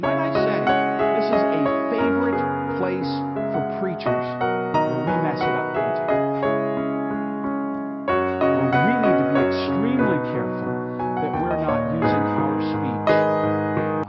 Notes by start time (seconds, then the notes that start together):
0.03 C#3 E4 C#5
0.35 G#3 F#4 D#5
0.67 C#4 C#5 F#5
0.99 G#3 G#4 E5
1.32 C#4 G#4 D#5
1.66 E4 C#5
1.98 F#2 C#4 A#4
2.33 C#3 B3 G#4
2.68 A#4
3.01 C#3
3.36 G#3 E5
3.54 F#5
4.06 B2 F#4 D#5
4.40 F#3 A#4 F#5
4.74 D#3 D#5 A#5
5.07 F#3 B4 G#5
5.41 F#4 B4 F#5
5.74 G#4 E5
6.08 C#3 G#4 D#5
6.43 G#3 E4 C#5
6.77 C#4
7.11 G#3
7.44 C#4
8.08 F#2 F#4 C#5
8.41 C#3 F#4 D#5
8.73 B3 B4 F#5
9.03 C#4 F#4 D#5
9.35 F#2 F#4 C#5
9.68 C#3
9.99 B2 D#4 B4
10.34 F#3
10.67 B2
10.99 F#3 G#5
11.17 F#5
11.33 D#2 G5
11.51 D#5
11.68 A#2 C#5
12.02 G#2 B3 D#4 G#4
12.38 D#3
12.74 G#2
13.07 D#3 G#4 B4 D#5
13.43 G#2
13.77 D#3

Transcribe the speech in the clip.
might I say, this is a favorite place for preachers where we mess it up big time where we need to be extremely careful that we're not using our speech in a